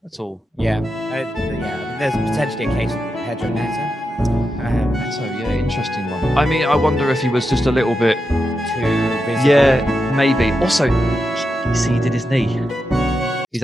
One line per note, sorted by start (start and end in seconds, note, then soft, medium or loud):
0.59 0.81 A1 soft
0.59 0.81 A1 medium
0.59 0.81 A2 soft
0.59 0.80 C#3 soft
0.59 0.81 E3 soft
0.59 0.81 A3 soft
0.59 0.81 E4 soft
0.84 1.33 E4 soft
0.84 1.32 E5 medium
1.35 1.58 E1 soft
1.35 1.58 E2 soft
1.35 1.58 C#3 soft
1.35 1.58 E3 soft
1.35 1.58 A3 soft
1.35 1.59 E4 soft
1.35 1.47 A4 medium
1.35 1.47 A5 medium
1.60 1.97 F#4 soft
1.60 1.98 F#5 medium
1.98 2.35 G#4 medium
1.98 2.39 G#5 medium
2.13 2.35 A1 soft
2.13 2.35 A1 medium
2.13 2.35 A2 medium
2.13 2.35 C#3 soft
2.13 2.35 E3 soft
2.13 2.35 A3 soft
2.13 2.35 E4 medium
2.37 2.49 A4 soft
2.37 2.49 A5 medium
2.62 2.87 C#3 soft
2.62 2.74 C#4 soft
2.62 2.75 C#5 medium
2.66 2.87 A#1 medium
2.66 2.87 A#2 medium
2.66 2.87 F#3 soft
2.66 2.87 A#3 soft
2.66 2.87 E4 soft
2.88 3.13 D4 soft
2.88 3.14 D5 medium
3.14 3.26 E4 medium
3.14 3.27 E5 medium
3.41 3.63 A#1 soft
3.41 3.63 A#2 soft
3.41 3.63 C#3 soft
3.41 3.63 F#3 soft
3.41 3.63 A#3 soft
3.41 3.64 E4 soft
3.41 3.46 F#4 medium
3.41 3.48 F#5 soft
3.55 4.02 G#4 medium
3.55 4.03 G#5 medium
4.18 4.40 A#1 medium
4.18 4.40 A#2 medium
4.18 4.40 C#3 medium
4.18 4.40 F#3 soft
4.18 4.40 A#3 soft
4.18 4.40 E4 medium
4.52 4.57 G#1 soft
4.58 4.63 A1 soft
4.58 4.64 A1 soft
4.63 4.69 A#1 medium
4.63 4.70 A#1 medium
4.69 4.91 B1 medium
4.69 4.91 B2 medium
4.69 4.91 D3 medium
4.69 4.92 B3 soft
4.69 4.91 C#4 soft
4.69 4.92 F#4 medium
4.94 5.42 F#4 medium
4.94 5.41 F#5 medium
5.44 5.67 F#1 medium
5.44 5.67 F#1 soft
5.44 5.68 F#2 soft
5.44 5.67 D3 soft
5.44 5.68 B3 soft
5.44 5.68 C#4 soft
5.44 5.68 F#4 soft
5.44 5.56 B4 medium
5.44 5.56 B5 medium
5.69 6.06 G#4 medium
5.69 6.05 G#5 medium
6.07 6.44 A4 medium
6.07 6.44 A5 medium
6.22 6.44 B1 medium
6.22 6.44 B2 medium
6.22 6.44 D3 soft
6.22 6.44 B3 medium
6.22 6.44 C#4 soft
6.22 6.44 F#4 medium
6.45 6.95 B4 medium
6.45 6.94 B5 medium
6.73 6.95 E2 medium
6.73 6.95 E3 medium
6.73 6.95 G#3 soft
6.73 6.95 B3 soft
6.73 6.96 G#4 medium
6.96 7.23 A4 medium
6.96 7.22 A5 medium
7.23 7.29 G#4 medium
7.23 7.30 G#5 medium
7.35 7.43 F#4 soft
7.35 7.42 F#5 medium
7.49 7.73 B1 soft
7.49 7.73 B1 medium
7.49 7.73 B2 soft
7.49 7.73 E3 soft
7.49 7.73 G#3 soft
7.49 7.73 B3 soft
7.49 7.61 G#4 medium
7.49 7.73 G#4 soft
7.49 7.61 G#5 medium
7.76 8.51 G#4 medium
7.76 8.52 G#5 medium
8.29 8.52 E2 medium
8.29 8.52 E3 medium
8.29 8.52 G#3 soft
8.29 8.52 B3 soft
8.29 8.52 G#4 medium
8.57 8.81 G#4 medium
8.57 8.81 G#5 medium
8.82 9.04 A1 medium
8.82 9.04 A2 medium
8.82 9.04 E3 medium
8.82 9.04 A3 soft
8.82 9.04 C#4 medium
8.82 9.07 A4 medium
8.82 9.04 A4 medium
8.82 9.82 C#5 medium
8.82 9.82 E5 medium
8.82 9.07 A5 medium
9.09 9.20 A4 medium
9.09 9.22 A5 medium
9.35 9.59 G#4 medium
9.35 9.61 G#5 medium
9.60 9.82 E1 soft
9.60 9.82 E2 soft
9.60 9.82 E3 soft
9.60 9.82 A3 soft
9.60 9.82 C#4 soft
9.60 9.72 F#4 medium
9.60 9.82 A4 soft
9.60 9.73 F#5 medium
9.85 10.07 A1 medium
9.85 10.08 A1 soft
9.85 10.08 A2 soft
9.85 10.08 E3 soft
9.85 10.08 A3 soft
9.85 10.08 C#4 soft
9.85 9.98 E4 soft
9.85 10.10 A4 soft
9.85 10.08 A4 soft
9.85 10.11 C#5 medium
9.85 9.99 E5 medium
10.12 10.60 C#4 medium
10.12 10.85 E4 medium
10.12 10.85 A4 medium
10.12 10.65 C#5 medium
10.37 10.59 E1 soft
10.37 10.59 E2 soft
10.37 10.59 E3 soft
10.37 10.59 A3 soft
10.37 10.59 C#4 soft
10.37 10.60 A4 soft
10.63 10.76 D4 medium
10.63 10.75 D5 medium
10.88 11.09 A#1 medium
10.88 11.10 A#1 medium
10.88 11.10 A#2 medium
10.88 11.10 E3 medium
10.88 11.10 A#3 medium
10.88 11.10 C#4 medium
10.88 11.61 E4 medium
10.88 11.10 F#4 medium
10.88 11.87 C#5 medium
10.88 11.61 E5 medium
11.65 11.86 A#1 medium
11.65 11.86 A#1 soft
11.65 11.86 A#2 soft
11.65 11.86 E3 soft
11.65 11.86 A#3 soft
11.65 11.86 C#4 soft
11.65 11.86 F#4 soft
11.90 12.11 A#1 medium
11.90 12.11 A#1 soft
11.90 12.12 A#2 soft
11.90 12.11 E3 soft
11.90 12.11 A#3 soft
11.90 12.12 C#4 soft
11.90 12.12 F#4 soft
12.40 12.62 A#1 soft
12.40 12.62 A#1 medium
12.40 12.62 A#2 soft
12.40 12.62 E3 soft
12.40 12.61 A#3 soft
12.40 12.62 C#4 soft
12.40 12.62 F#4 soft
12.69 12.80 B4 medium
12.69 12.80 B5 medium
12.90 13.12 B1 medium
12.90 13.12 B2 medium
12.90 13.12 D3 medium
12.90 13.12 B3 medium
12.90 13.12 C#4 medium
12.90 13.12 F#4 medium
12.90 13.45 F#5 medium
12.90 13.19 C#6 medium
12.94 13.16 C#5 medium
13.20 13.43 C#5 medium
13.20 13.42 C#6 medium